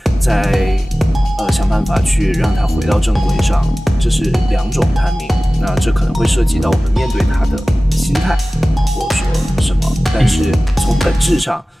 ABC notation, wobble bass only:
X:1
M:4/4
L:1/16
Q:"Swing 16ths" 1/4=126
K:Ebm
V:1 name="Wobble bass" clef=bass
E,,, E,,,2 F,,,2 z2 E,,,3 z2 F,,, E,,,2 G,,,- | G,,, E,,,2 F,,,2 E,,, E,,2 z2 G,,,3 E,,,2 z | E,,, E,,,2 F,,,2 z2 E,,,3 z2 F,,, E,,,2 G,,,- | G,,, E,,,2 F,,,2 E,,, E,,2 z4 D,,3 z |
E,,, E,,,2 F,,,2 z2 E,,,3 z2 F,,, E,,,2 G,,,- | G,,, E,,,2 F,,,2 E,,, E,,2 z2 G,,,3 E,,,2 z |]